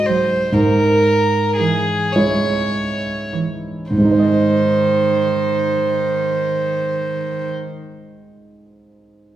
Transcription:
0, 0, Header, 1, 4, 480
1, 0, Start_track
1, 0, Key_signature, -4, "major"
1, 0, Tempo, 904977
1, 277, Time_signature, 6, 3, 24, 8
1, 277, Tempo, 1041667
1, 757, Tempo, 1145038
1, 1237, Tempo, 1200000
1, 1717, Tempo, 1090909
1, 4112, End_track
2, 0, Start_track
2, 0, Title_t, "Violin"
2, 0, Program_c, 0, 40
2, 33, Note_on_c, 0, 72, 58
2, 282, Note_on_c, 0, 70, 67
2, 289, Note_off_c, 0, 72, 0
2, 753, Note_off_c, 0, 70, 0
2, 756, Note_on_c, 0, 68, 57
2, 992, Note_on_c, 0, 73, 58
2, 999, Note_off_c, 0, 68, 0
2, 1478, Note_off_c, 0, 73, 0
2, 1720, Note_on_c, 0, 72, 45
2, 3283, Note_off_c, 0, 72, 0
2, 4112, End_track
3, 0, Start_track
3, 0, Title_t, "Grand piano"
3, 0, Program_c, 1, 0
3, 0, Control_c, 1, 64, 127
3, 0, Note_on_c, 1, 56, 34
3, 0, Note_on_c, 1, 66, 34
3, 0, Note_on_c, 1, 72, 36
3, 257, Note_off_c, 1, 56, 0
3, 257, Note_off_c, 1, 66, 0
3, 257, Note_off_c, 1, 72, 0
3, 277, Note_on_c, 1, 44, 45
3, 286, Control_c, 1, 64, 0
3, 370, Control_c, 1, 64, 127
3, 979, Note_off_c, 1, 44, 0
3, 1005, Note_on_c, 1, 56, 34
3, 1006, Note_on_c, 1, 73, 37
3, 1007, Note_on_c, 1, 64, 33
3, 1706, Note_off_c, 1, 56, 0
3, 1706, Note_off_c, 1, 73, 0
3, 1707, Note_off_c, 1, 64, 0
3, 1715, Note_on_c, 1, 44, 29
3, 1728, Control_c, 1, 64, 0
3, 1748, Note_on_c, 1, 56, 31
3, 1777, Note_on_c, 1, 63, 29
3, 1807, Note_on_c, 1, 72, 28
3, 1827, Control_c, 1, 64, 127
3, 1841, Note_on_c, 1, 75, 28
3, 3278, Note_off_c, 1, 44, 0
3, 3311, Note_off_c, 1, 56, 0
3, 3340, Note_off_c, 1, 63, 0
3, 3369, Note_off_c, 1, 72, 0
3, 3403, Note_off_c, 1, 75, 0
3, 4112, End_track
4, 0, Start_track
4, 0, Title_t, "Cello"
4, 0, Program_c, 2, 42
4, 48, Note_on_c, 2, 54, 44
4, 221, Note_off_c, 2, 54, 0
4, 770, Note_on_c, 2, 52, 45
4, 942, Note_off_c, 2, 52, 0
4, 1486, Note_on_c, 2, 52, 36
4, 1662, Note_off_c, 2, 52, 0
4, 1720, Note_on_c, 2, 51, 34
4, 3283, Note_off_c, 2, 51, 0
4, 4112, End_track
0, 0, End_of_file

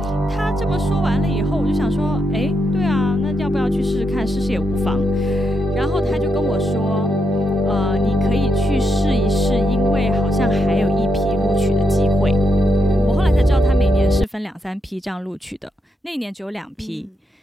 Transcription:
0, 0, Header, 1, 5, 480
1, 0, Start_track
1, 0, Tempo, 500000
1, 13669, End_track
2, 0, Start_track
2, 0, Title_t, "Synth texture"
2, 0, Program_c, 0, 99
2, 0, Note_on_c, 0, 70, 69
2, 692, Note_off_c, 0, 70, 0
2, 694, Note_on_c, 0, 67, 70
2, 13669, Note_off_c, 0, 67, 0
2, 13669, End_track
3, 0, Start_track
3, 0, Title_t, "Ambient pad"
3, 0, Program_c, 1, 92
3, 0, Note_on_c, 1, 50, 72
3, 0, Note_on_c, 1, 55, 63
3, 0, Note_on_c, 1, 67, 66
3, 653, Note_off_c, 1, 50, 0
3, 669, Note_off_c, 1, 67, 0
3, 671, Note_off_c, 1, 55, 0
3, 13669, End_track
4, 0, Start_track
4, 0, Title_t, "Synth drone"
4, 0, Program_c, 2, 95
4, 0, Note_on_c, 2, 31, 68
4, 0, Note_on_c, 2, 43, 70
4, 657, Note_off_c, 2, 43, 0
4, 660, Note_off_c, 2, 31, 0
4, 669, Note_on_c, 2, 43, 76
4, 671, Note_on_c, 2, 31, 77
4, 13669, Note_off_c, 2, 31, 0
4, 13669, Note_off_c, 2, 43, 0
4, 13669, End_track
5, 0, Start_track
5, 0, Title_t, "Kettle gongs"
5, 0, Program_c, 3, 14
5, 657, Note_on_c, 3, 50, 54
5, 7853, Note_off_c, 3, 50, 0
5, 12695, Note_on_c, 3, 36, 59
5, 13575, Note_on_c, 3, 34, 55
5, 13669, Note_off_c, 3, 34, 0
5, 13669, Note_off_c, 3, 36, 0
5, 13669, End_track
0, 0, End_of_file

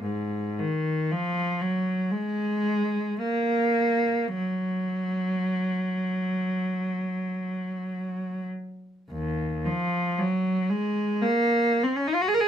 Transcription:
0, 0, Header, 1, 2, 480
1, 0, Start_track
1, 0, Tempo, 1060071
1, 14, Time_signature, 4, 2, 24, 8
1, 1452, Tempo, 1185771
1, 2412, Tempo, 1138520
1, 3372, Tempo, 1265823
1, 3852, Tempo, 1038062
1, 5401, End_track
2, 0, Start_track
2, 0, Title_t, "Cello"
2, 0, Program_c, 0, 42
2, 12, Note_on_c, 0, 44, 55
2, 261, Note_off_c, 0, 44, 0
2, 267, Note_on_c, 0, 51, 56
2, 501, Note_off_c, 0, 51, 0
2, 502, Note_on_c, 0, 53, 65
2, 729, Note_on_c, 0, 54, 57
2, 733, Note_off_c, 0, 53, 0
2, 957, Note_on_c, 0, 56, 65
2, 965, Note_off_c, 0, 54, 0
2, 1447, Note_off_c, 0, 56, 0
2, 1447, Note_on_c, 0, 58, 65
2, 1920, Note_off_c, 0, 58, 0
2, 1921, Note_on_c, 0, 54, 56
2, 3599, Note_off_c, 0, 54, 0
2, 3847, Note_on_c, 0, 39, 62
2, 4092, Note_off_c, 0, 39, 0
2, 4096, Note_on_c, 0, 53, 71
2, 4341, Note_off_c, 0, 53, 0
2, 4345, Note_on_c, 0, 54, 65
2, 4582, Note_on_c, 0, 56, 69
2, 4583, Note_off_c, 0, 54, 0
2, 4819, Note_off_c, 0, 56, 0
2, 4819, Note_on_c, 0, 58, 73
2, 5104, Note_off_c, 0, 58, 0
2, 5107, Note_on_c, 0, 60, 59
2, 5164, Note_on_c, 0, 61, 56
2, 5165, Note_off_c, 0, 60, 0
2, 5211, Note_off_c, 0, 61, 0
2, 5215, Note_on_c, 0, 63, 60
2, 5249, Note_on_c, 0, 65, 57
2, 5252, Note_off_c, 0, 63, 0
2, 5283, Note_off_c, 0, 65, 0
2, 5283, Note_on_c, 0, 66, 60
2, 5312, Note_on_c, 0, 68, 62
2, 5313, Note_off_c, 0, 66, 0
2, 5341, Note_on_c, 0, 70, 66
2, 5342, Note_off_c, 0, 68, 0
2, 5370, Note_on_c, 0, 68, 61
2, 5373, Note_off_c, 0, 70, 0
2, 5401, Note_off_c, 0, 68, 0
2, 5401, End_track
0, 0, End_of_file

